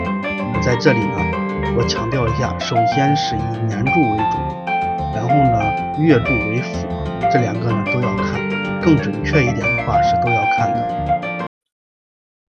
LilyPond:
<<
  \new Staff \with { instrumentName = "Clean electric guitar" } { \time 12/8 \key f \major \tempo 4. = 125 c''8 d''8 c''8 c''8 bes'8 bes'4 bes'8 c''4 bes'8 c''8 | c''8 d''8 c''4 e''8 f''8 g''2~ g''8 r8 | g''4 a''4 r8 g''4. r8 f''4 g''8~ | g''8 r8 e''8 d''4. r4. f''8 d''8 c''8 |
c''8 d''8 c''8 c''8 bes'8 bes'4 bes'8 c''4 d''8 e''8 | d''8 e''8 f''4 g''8 g''8 f''4. f''8 d''8 c''8 | }
  \new Staff \with { instrumentName = "Steel-string acoustic guitar" } { \clef bass \time 12/8 \key f \major << { r8 d'2 bes4 d'2 bes8 | r8 d'2 bes4 d'2~ d'8 | r8 c'2 a4 c'2 a8 | r8 c'2 a4 c'2 a8 |
r8 d'2 bes4 d'2~ d'8 | r8 d'2 bes4 d'2 bes8 | } \\ { g,4 g8 d8 g4 g,4 g8 d8 g4 | bes,4 f8 f,8 f4 bes,4 f8 bes,8 a,8 g,8 | f,4 f8 c8 f4 f,4 f8 c8 f4 | f,4 f8 c8 f4 f,4 f8 c8 f4 |
g,4 g8 d8 g4 g,4 g8 f,8 g,8 r8 | bes,4 f8 f,8 f4 bes,4 f8 f,8 f4 | } >> }
  \new Staff \with { instrumentName = "Fingered electric bass" } { \clef bass \time 12/8 \key f \major g,8 r16 g,8 bes,16 e,8 r4 g,16 r16 e,8 r8. d,8. e,16 r16 | bes,,8. d,8 bes,16 f,8 r4 bes,16 r16 bes,16 g,,16 r16 d,8 r4 bes,,16 | f,,8 r16 f,,8 a,,16 d,8 r4 f,,16 r16 d,8 r8. c,8. d,16 r16 | f,,8. a,,8 f,16 c,8 r4 f,16 r16 f,16 d,16 r16 a,,8 r4 ges,,16 |
g,,8 r16 g,,8 bes,,16 e,,8 r4 g,,16 r16 e,,8 r8. d,8. e,,16 r16 | bes,,8. d,8 bes,16 f,8 r4 bes,16 r16 bes,16 g,,16 r16 d,8 r4 r16 | }
>>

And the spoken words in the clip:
那在这里呢，我强调一下，首先是以年柱为主，然后呢月柱为辅，这两个呢都要看，更准确一点的话是都要看的。